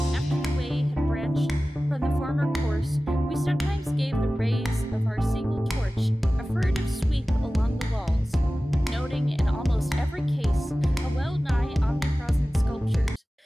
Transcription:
Already playing: fm bass D2, tine electric piano C4 D4 F4
0.18 fm bass D3
0.31 tine electric piano C4 D4 F4
0.44 fm bass D2, finger snap
0.70 fm bass D3
0.97 fm bass D2, tine electric piano C4 D4 E4
1.23 fm bass D3
1.36 fm bass D3
1.49 fm bass D2, finger snap
1.76 fm bass D3
2.02 fm bass D2, tine electric piano C4 D4 F4
2.28 fm bass D3
2.41 tine electric piano C4 D4 E4
2.55 fm bass D2, finger snap
2.81 fm bass D3
3.07 fm bass D2, tine electric piano C4 D4 F4
3.34 fm bass D3
3.47 fm bass D3
3.60 fm bass D2, finger snap
3.87 fm bass D3
4.12 fm bass A1, tine electric piano A3 C4 G4
4.39 fm bass A2
4.52 tine electric piano A3 C4 G4
4.65 fm bass A1, finger snap
4.92 fm bass A2
5.18 fm bass A1, tine electric piano A3 C4 G4
5.44 fm bass A2
5.58 fm bass A2
5.71 fm bass A1, finger snap
5.97 fm bass A2
6.23 fm bass A1, tine electric piano A3 C4 G4, kick
6.49 fm bass A2
6.62 tine electric piano A3 C4 G4, kick
6.76 fm bass A1, finger snap
7.02 fm bass A2, kick
7.28 fm bass A1, tine electric piano A3 C4 D4, kick
7.55 fm bass A2, kick
7.68 fm bass A2
7.81 fm bass A1, finger snap
8.08 fm bass A2, kick
8.34 fm bass D2, tine electric piano C4 D4 F4, kick
8.60 fm bass D3
8.73 tine electric piano C4 D4 F4, kick
8.87 fm bass D2, finger snap
9.13 fm bass D3
9.39 fm bass D2, tine electric piano C4 D4 F4, kick
9.66 fm bass D3, kick
9.79 fm bass D3
9.92 fm bass D2, finger snap
10.18 fm bass D3
10.44 fm bass D2, tine electric piano C4 D4 F4, kick
10.71 fm bass D3
10.83 tine electric piano C4 D4 F4, kick
10.97 fm bass D2, finger snap
11.23 fm bass D3
11.49 fm bass D2, tine electric piano C4 D4 G4, kick
11.76 fm bass D3, kick
11.89 fm bass D3
12.02 fm bass D2, finger snap
12.29 fm bass D3, kick
12.55 fm bass A1, tine electric piano A3 C4 G4, kick
12.81 fm bass A2
12.94 tine electric piano A3 C4 G4, kick
13.08 fm bass A1, finger snap

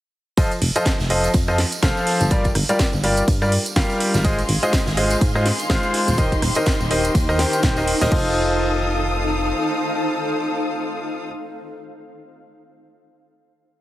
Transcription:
0.37 grand piano F3 F4 A4 C5 D#5, ambient pad D#4, kick, closed hi-hat, tambourine
0.51 ambient pad A4, closed hi-hat, tambourine
0.62 fm bass F1, closed hi-hat, open hi-hat
0.76 grand piano F3 F4 A4 C5 D#5, closed hi-hat, tambourine
0.85 kick, snare, closed hi-hat
1.00 fm bass F1, snare, tambourine
1.10 grand piano F3 F4 A4 C5 D#5, ambient pad C5, closed hi-hat, open hi-hat
1.24 ambient pad F5, closed hi-hat, tambourine
1.34 fm bass F2, kick, closed hi-hat, tambourine
1.48 grand piano F3 F4 A4 C5 D#5, cross-stick, tambourine
1.58 snare, closed hi-hat, open hi-hat
1.72 closed hi-hat, tambourine
1.83 fm bass F1, grand piano F3 F4 A4 C5 F5, kick, snare, closed hi-hat, tambourine
1.97 tambourine
2.07 snare, open hi-hat
2.21 fm bass G1, closed hi-hat, tambourine
2.31 grand piano G3 F4 G4 A#4 D5, ambient pad D4, kick, closed hi-hat, tambourine
2.44 kick, closed hi-hat, tambourine
2.50 ambient pad G4
2.55 fm bass G1, cross-stick, closed hi-hat, open hi-hat
2.69 grand piano G3 F4 G4 A#4 D5, closed hi-hat, tambourine
2.79 kick, snare, closed hi-hat, tambourine
2.93 fm bass G1, tambourine
2.99 ambient pad A#4
3.03 grand piano G3 F4 G4 A#4 D5, closed hi-hat, open hi-hat
3.17 closed hi-hat, tambourine
3.28 fm bass G2, kick, closed hi-hat, tambourine
3.42 grand piano G3 F4 G4 A#4 D5, cross-stick, tambourine
3.52 closed hi-hat, open hi-hat
3.66 closed hi-hat, tambourine
3.76 fm bass G1, grand piano G3 F4 G4 A#4 F5, kick, snare, closed hi-hat, tambourine
3.90 closed hi-hat, tambourine
4.00 closed hi-hat, open hi-hat
4.14 fm bass G#1, snare, closed hi-hat, tambourine
4.24 grand piano G#3 F4 G#4 C5 D#5, ambient pad D#4, string section G#4 F5 C6, kick, closed hi-hat, tambourine
4.36 ambient pad G#4, closed hi-hat, tambourine
4.48 fm bass G#1, closed hi-hat, open hi-hat
4.63 grand piano G#3 F4 G#4 C5 D#5, closed hi-hat, tambourine
4.71 ambient pad C5, kick, snare, closed hi-hat, tambourine
4.86 fm bass G#1, snare, tambourine
4.97 grand piano G#3 F4 G#4 C5 D#5, closed hi-hat, open hi-hat
5.10 closed hi-hat, tambourine
5.21 fm bass G#2, kick, closed hi-hat, tambourine
5.35 grand piano G#3 F4 G#4 C5 D#5, cross-stick, tambourine
5.46 snare, closed hi-hat, open hi-hat
5.59 closed hi-hat, tambourine
5.70 fm bass G#1, grand piano G#3 F4 G#4 C5 F5, kick, snare, closed hi-hat
5.83 tambourine
5.94 snare, open hi-hat
6.08 fm bass D#1, closed hi-hat, tambourine
6.18 grand piano D#3 G4 A#4 C5 D#5, string section G4 D#5, kick, closed hi-hat, tambourine
6.32 kick, closed hi-hat, tambourine
6.42 fm bass D#1, ambient pad G5, cross-stick, closed hi-hat, open hi-hat
6.55 grand piano D#3 G4 A#4 C5 D#5, closed hi-hat, tambourine
6.60 ambient pad A#4
6.66 kick, snare, closed hi-hat, tambourine
6.80 fm bass D#1, tambourine
6.91 grand piano D#3 G4 A#4 C5 D#5, closed hi-hat, open hi-hat
7.05 closed hi-hat, tambourine
7.15 fm bass D#2, kick, closed hi-hat, tambourine
7.29 grand piano D#3 G4 A#4 C5 D#5, cross-stick, tambourine
7.39 grand piano D#3 G4 A#4 C5 G5, snare, closed hi-hat, open hi-hat
7.53 closed hi-hat, tambourine
7.63 fm bass D#1, kick, snare, closed hi-hat, tambourine
7.76 grand piano D#3 G4 A#4 C5 D#5, closed hi-hat, tambourine
7.88 closed hi-hat, open hi-hat
8.01 fm bass D#1, grand piano G4 A#4 C5 D#5, snare, closed hi-hat, tambourine
8.12 fm bass F1, ambient pad D#4, grand piano F4 A4 C5 D#5, string section A4 F5 D#6, kick, crash
8.20 ambient pad A4
8.28 ambient pad C5
8.34 ambient pad F5

